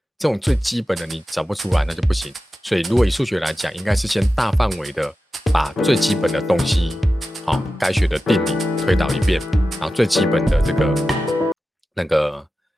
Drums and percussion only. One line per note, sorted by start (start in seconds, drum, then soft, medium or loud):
0.47 kick loud
0.47 shaker medium
0.65 shaker soft
0.96 shaker medium
1.10 shaker soft
1.28 shaker soft
1.59 shaker medium
1.72 kick medium
1.72 shaker soft
1.90 shaker soft
2.03 kick medium
2.21 shaker medium
2.35 shaker soft
2.53 shaker soft
2.84 shaker medium
2.97 kick loud
2.97 shaker medium
3.15 shaker soft
3.46 shaker medium
3.60 shaker medium
3.77 shaker soft
3.91 kick medium
4.09 shaker medium
4.22 kick loud
4.22 shaker soft
4.40 shaker soft
4.53 kick loud
4.71 shaker medium
4.84 shaker soft
5.02 shaker soft
5.34 shaker medium
5.46 kick loud
5.46 high bongo medium
5.46 shaker medium
5.65 shaker soft
5.79 high bongo soft
5.96 shaker medium
6.10 shaker medium
6.28 shaker soft
6.59 high bongo soft
6.59 low conga medium
6.59 shaker medium
6.72 kick loud
6.72 shaker medium
6.90 shaker soft
7.03 kick loud
7.21 shaker medium
7.35 shaker soft
7.52 low conga medium
7.52 shaker soft
7.65 high bongo soft
7.65 high conga soft
7.84 shaker medium
7.97 kick loud
7.97 high bongo medium
7.97 shaker medium
8.15 shaker soft
8.28 high bongo medium
8.46 shaker medium
8.60 shaker medium
8.78 shaker soft
8.91 kick medium
8.91 high conga medium
9.09 high bongo soft
9.09 low conga medium
9.09 shaker medium
9.22 kick loud
9.22 shaker medium
9.40 shaker soft
9.53 kick loud
9.53 high bongo soft
9.53 high conga medium
9.72 shaker medium
10.47 kick loud
10.47 high bongo medium
10.47 shaker medium
10.65 low conga medium
10.65 shaker soft
10.78 high bongo soft
10.78 low conga medium
10.96 shaker medium
11.09 cross-stick loud
11.09 low conga medium
11.09 shaker medium
11.28 shaker soft